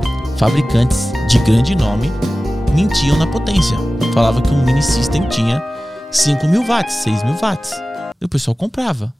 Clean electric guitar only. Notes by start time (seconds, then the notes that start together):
0.02 C3
0.25 D#3
0.47 A#3
0.68 G4
0.91 C4
1.13 D#3
1.35 A#3
1.57 G4
1.79 G2
2.01 F3
2.24 A#3
2.45 G4
2.67 D4
2.89 F3
3.11 A#3
3.32 G4
3.55 A#2
3.78 D3
4.00 A#3
4.22 F4
4.44 C4
4.65 D3
4.88 A#3
5.11 F4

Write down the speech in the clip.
Fabricantes de grande nome mentiam na potência. Falava que um mini system tinha 5 mil watts, 6 mil watts. E o pessoal comprava.